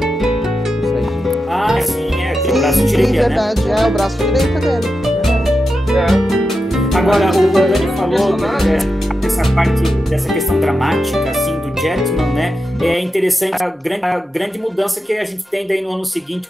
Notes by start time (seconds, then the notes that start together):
Already playing: E3 D4 G#4 C#5
0.02 A4
0.20 A1 A3 C#4 G#4 B4
0.42 A1 F#4
0.65 G#4
0.82 C#4 G#4 B4
1.03 E2 E3
1.24 C#4 G#4 B4
1.67 C#2 A#4
1.88 D#2 D#3 C#4 F#4 A#4
2.09 D#2 C5
2.35 C#5
2.52 C4 F#4 G#4 A#4
2.72 G#1 G#3
2.79 A#4
2.94 C4 F#4 A#4
3.36 F2
3.56 A#1 A#3 D4 A4 C5, kick, closed hi-hat
3.77 A#1 E4, cross-stick, closed hi-hat
3.98 closed hi-hat
4.02 F4
4.19 D4 G#4 A4 C5, closed hi-hat
4.39 F2 F3, kick, cross-stick, closed hi-hat
4.43 A4
4.61 A#4, closed hi-hat
4.82 D4 A4 C5, closed hi-hat
5.03 A#1 D5, closed hi-hat
5.23 C2 C3 A#3 E4 A4, kick, cross-stick, closed hi-hat
5.27 E5
5.44 C2 D5, closed hi-hat
5.66 C5, closed hi-hat
5.86 A#3 E4 A4 B4, closed hi-hat
6.08 G2 G3, kick, cross-stick, closed hi-hat
6.12 A#4
6.29 A#3 E4 G4 A4, closed hi-hat
6.50 cross-stick, closed hi-hat
6.54 E4
6.71 C2 C4, closed hi-hat
6.91 F2 F3 A3 D4 G4, kick, closed hi-hat
6.96 D4
7.13 F2 E4, cross-stick, closed hi-hat
7.33 closed hi-hat
7.38 F4
7.54 A3 C4 F#4 G4, closed hi-hat
7.75 D2 D3, kick, cross-stick, closed hi-hat
7.79 F#4
7.96 closed hi-hat
8.17 A3 C4 F#4, closed hi-hat
8.38 D2, closed hi-hat
8.59 G1 G3 D4 F4 A#4, kick, cross-stick, closed hi-hat
8.80 G1, closed hi-hat
9.02 closed hi-hat
9.22 A#3 E4 A4, closed hi-hat
9.43 C2 C3, kick, cross-stick, closed hi-hat
9.64 A#3 E4 A4, closed hi-hat
9.85 cross-stick, closed hi-hat
10.06 C2, kick, closed hi-hat
10.27 F2 F3 A3 D4 G4
10.48 F2 A3 D4 G4
10.91 A3 D4 G4 C5
11.10 C2 C3 A3 D4 G4 D5
11.26 E5
11.34 D5
11.74 F2 C5
11.95 B1 B3 D4 G#4 A4 C#5
12.16 B1 F#4
12.79 E2 E3 D4 G#4 C#5